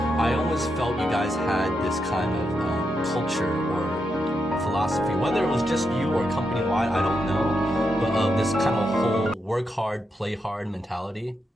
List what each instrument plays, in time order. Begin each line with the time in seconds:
Already playing: grand piano D#2 C5 G#5, double bass section D#2, cello section D#2, bassoon F3, french horn section G#3, viola section C#4, violin section D#4 A#4, clarinet F4, oboe C#5, flute C#6
0.19 bassoon D#3, viola section C#4, violin section D#4 A#4, grand piano D#4 A#4
0.58 bassoon G#3, grand piano C#4 D#4 A#4
0.97 double bass section D#2, cello section D#2, french horn section F#3, grand piano C#4 D#4 A#4 F#5, clarinet D#4, oboe D#5, flute C6
1.37 viola section C#4, clarinet C#4, violin section D#4 A#4, grand piano D#4 A#4
1.77 grand piano C#4 D#4 A#4, clarinet D#4
2.16 double bass section D#2, cello section D#2, grand piano A#2, oboe D#5, flute A#5
2.55 viola section C#4, violin section D#4 A#4, grand piano D#4 A#4, flute C#6
2.96 grand piano C#4 D#4 A#4, flute C6
3.34 double bass section D#2, cello section D#2, grand piano C#4 D#4 A#4, oboe C#5
3.72 viola section C#4, grand piano D#4 A#4, violin section A#4, oboe D#5
3.76 violin section D#4
4.10 grand piano C#4 D#4 A#4, oboe D#5
4.50 double bass section F#1, grand piano F#2 D#5 A#5, cello section F#2, bassoon F#3, french horn section A#3, flute A#5
4.90 french horn section G#3, viola section A#3, grand piano D#4 A#4 C5 G#5, violin section D#4 A#4
5.30 french horn section F#3, grand piano A#3 D#4 A#4 F#5
5.50 french horn section A#3, grand piano D#5 A#5
5.69 double bass section F#1, cello section F#2, bassoon F3, grand piano A#3 D#4 A#4, clarinet F4
6.10 bassoon D#3, viola section A#3, grand piano D#4 A#4, violin section D#4 A#4
6.52 bassoon F#3, grand piano A#3 D#4 A#4
6.93 double bass section G1, cello section G2, grand piano G2 G5 D#6, bassoon G3, viola section A#3, french horn section D#4, clarinet E4, violin section E4 C#5, oboe C#5, flute A#5
7.33 viola section A#3, grand piano E4 C#5, violin section E4 C#5, flute G#5
7.74 grand piano A#3 E4 C#5, flute G5
8.13 double bass section G1, cello section G2, grand piano A#3 E4 C#5 E5 C#6, french horn section C#4
8.53 viola section A#3, french horn section E4, grand piano E4 C#5 G#5 E6, violin section E4 C#5
8.93 grand piano A#3 E4 C#5 D#5 C6, french horn section C4
9.12 french horn section C#4, grand piano E5 C#6
9.26 grand piano F6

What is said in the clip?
I always felt you guys had this kind of, um, culture or philosophy, whether it was just you or company wide, I don't know, mm. but of this kind of whole work hard, play hard mentality.